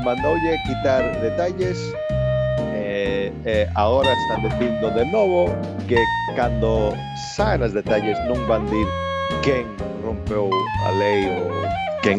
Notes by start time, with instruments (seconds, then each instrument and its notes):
0.02 soprano saxophone G5, ride
0.17 upright bass G1, soprano saxophone A5, ride
0.52 soprano saxophone G5
0.65 upright bass A1, soprano saxophone F5, hi-hat pedal, ride
0.81 upright bass G1
0.97 upright bass D#1, grand piano D3 G3 C4 F4 A#4, soprano saxophone E5
1.13 upright bass G1, soprano saxophone D#5, ride
1.47 soprano saxophone G4
1.61 upright bass A#1, soprano saxophone A#4, hi-hat pedal, ride
1.95 soprano saxophone D#5, muted upright bass stroke
2.09 upright bass C2, ride
2.57 upright bass D2, grand piano D3 G3 C4 F4 A#4, hi-hat pedal, ride
2.90 muted upright bass stroke
3.05 upright bass D#2, grand piano D3 G3 C4 F4 A#4, ride
3.53 upright bass F2, hi-hat pedal, ride
4.02 upright bass G2, grand piano D3 G3 C4 F4 A#4, soprano saxophone A#5, ride
4.17 upright bass D#2
4.34 upright bass C2, soprano saxophone G5
4.50 upright bass D2, soprano saxophone D#5, hi-hat pedal, ride
4.84 grand piano F3 A#3 D#4 A4 D5, soprano saxophone F5
4.98 upright bass F2, soprano saxophone G5, ride
5.46 upright bass G2, grand piano F3 A#3 D#4 A4 D5, hi-hat pedal, high tom
5.62 snare
5.78 snare
5.94 upright bass A#1, soprano saxophone A#5, kick, crash
6.28 grand piano F3 A#3 D#4 G#4 C5, soprano saxophone G#5
6.42 upright bass C2, soprano saxophone D#5, hi-hat pedal, ride
6.75 grand piano G3 C4 F4 A#4 C#5, soprano saxophone F5, kick, ride
6.90 upright bass C#2, soprano saxophone G#5, ride
7.23 muted upright bass stroke, ride
7.38 upright bass C2, grand piano G3 C4 F4 A#4 C#5, hi-hat pedal, ride
7.85 upright bass A#1, grand piano F3 A#3 D#4 G#4 C5, ride
7.89 soprano saxophone G#5
8.02 soprano saxophone G5
8.13 soprano saxophone F5
8.19 muted upright bass stroke, kick
8.26 soprano saxophone D#5
8.33 upright bass C#2, soprano saxophone C#5, hi-hat pedal, ride
8.49 soprano saxophone F4
8.62 soprano saxophone G#4
8.67 snare, ride
8.73 soprano saxophone C5
8.81 upright bass F2, ride
8.85 soprano saxophone C#5
9.30 upright bass D#2, grand piano F3 A#3 D#4 G#4 D#5, hi-hat pedal, ride
9.63 muted upright bass stroke
9.78 upright bass F2, grand piano G#3 C#4 G4 C5 D#5, ride
10.11 kick
10.26 upright bass A#2, hi-hat pedal, ride
10.52 soprano saxophone C6
10.59 ride
10.66 soprano saxophone A5
10.74 upright bass G#2, soprano saxophone A#5, ride
11.13 soprano saxophone G#5
11.22 upright bass G2, grand piano G3 C4 F4 A#4 C#5, hi-hat pedal, ride
11.26 soprano saxophone G5
11.38 soprano saxophone A#4
11.50 soprano saxophone C#5
11.64 soprano saxophone F5
11.70 upright bass F2, ride
11.76 soprano saxophone G5
11.87 soprano saxophone D#5
11.98 soprano saxophone C#5
12.03 grand piano C3 G3 F4 A#4 C#5, snare
12.11 soprano saxophone F5